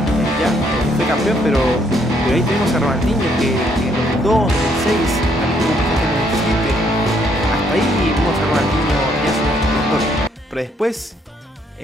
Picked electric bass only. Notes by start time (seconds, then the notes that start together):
0.07 D2
0.25 D2
0.44 D2
0.81 D2
0.99 D2
1.18 D2
1.55 E1
1.73 E1
1.91 E1
2.09 E1
2.29 E1
2.46 E1
2.63 E1
2.83 E1
3.02 E1
3.20 E1
3.38 E1
3.75 E1
3.95 E1
4.12 B1
4.49 E1
4.87 E1
5.23 E1
5.41 E1
5.59 E1
5.78 E1
5.96 A1
6.33 A1
6.69 A1
6.87 A1
7.06 A1
7.25 F#1
7.43 G1
7.79 G1
8.17 G1
8.35 G1
8.53 G1
8.71 G1
8.90 D2
9.26 D2
9.63 D2
9.80 D2
9.98 D2
10.18 D2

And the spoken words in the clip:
ya fue campeón pero pero ahí tenemos a Ronaldinho que, que en 2002 2006 también tuvo hasta el 2007 hasta ahí vimos a Ronaldinho ya en su máximo esplendor. Pero después